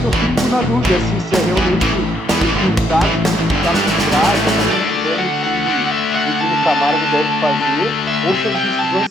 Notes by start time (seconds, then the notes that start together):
Already playing: E1 E3 B3 F#4
0.13 A1 A2 E3, kick
0.26 E1 E2 B2
0.37 snare, crash
0.61 E1 E2 B2
0.84 A1 A2 E3 A3 E4 B4, kick, crash
0.98 A1 A2 E3
1.33 A1 A2 E3, snare, crash
1.57 E2 E3 B3, kick
1.70 A1 A2 E3
1.81 A1 A2 E3, kick, crash
1.93 A1 A2 E3
2.29 E2 E3 B3, snare, crash
2.41 A1 A2 E3, kick
2.54 G1 G2 D3
2.65 A1 A2 E3
2.77 C5, kick, crash
2.90 A1 A2 E3
3.01 A1 A2 E3, kick
3.13 A1 A2 E3
3.25 snare, crash
3.39 A1 A2 E3
3.50 G1 G2 D3, kick
3.62 E2 E3 B3, snare
3.74 G2 G3 D4, snare
3.86 A1 A2 E3, snare
3.99 G1 G2 D3, snare
4.10 C2 C3 G3, snare
4.23 A1 A2 E3 A3, snare
4.34 snare
4.47 snare
4.58 snare
4.71 D3 A3 D4 D5
5.18 F#5
5.43 F#5
5.67 D3 A3 D4
5.91 E5
6.15 F#5
6.41 A5
6.63 D3 A3 D4
7.60 D3 A3 D4
8.07 E5
8.31 C3 G3 C4
8.55 G5
8.79 A5
9.03 G5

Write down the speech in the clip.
que eu fico na dúvida assim, se é realmente o, o pintado que está por trás ali, indicando que o Dino Camargo deve fazer, ou se as decisões